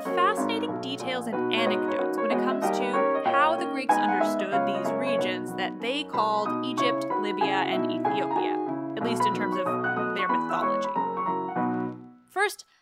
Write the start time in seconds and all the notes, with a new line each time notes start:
0.05 F#2 A#3 F#4 A#4 C#5
0.37 G#1 G#2
0.68 B1 B2
1.00 A#1 A#2
1.32 B2 D#4 F#4 B4
1.57 C#5
1.65 G#2 B3 F#4 B4 D#5
1.88 C#5
1.98 F#2 A#3 D#4 F#4 B4
2.18 C#5
2.30 E2 G#3 F#4 B4 D#5
2.51 E5
2.62 D#2 G3 G4 A#4 D#5
2.80 B4
2.93 D#3 A#3 C#4 G4 A#4 C#5
3.15 D#5
3.25 A#2 C#5 D#5 G5
3.57 D#3 A#3 C#4
3.89 G#2 B3 B4 D#5 G#5
4.08 F#5
4.20 D#3 G#3 B3 E5
4.39 D#5
4.51 C#3 G#3 B3 F4 B4 C#5 F5
4.75 D#5
4.84 F#2 C#3 G#3 A#3 A#4 C#5 E5
5.06 C#5
5.17 B2 D#4 F#4 B4
5.47 D#3 F#3 B3
5.80 F#2
6.13 C2 C3 B4 B5
6.45 B2 D#4 D#5 D#6
6.77 C#3 E4 C#5 C#6
7.10 D#3 F#4 B4 B5
7.41 C#3 E4 G#4 G#5
7.61 F#4 F#5
7.72 B2 D#4 E4 E5
8.04 C#3 E4 G#4 G#5
8.31 A#5
8.36 D#3 F#4 G#4 G#5
8.66 C#3 E4
9.01 B1 B2
9.20 B4 B5
9.33 D#3 F#3 B3
9.52 C#5 C#6
9.65 B1 B2 D#5 D#6
9.84 F#5 F#6
9.96 F#3 A3 B3 D#5 D#6
10.19 C#6
10.29 E2 E3 B4 B5
10.49 E5 E6
10.61 E3 G#3 B3 C#5 C#6
10.84 B5
10.95 F#1 F#2 A#4 A#5
11.17 C#6
11.26 C#3 F#3 E4 A#4 A#5
11.48 F#5
11.56 B2 F#3 D#4 F#4 B4 D#5 B5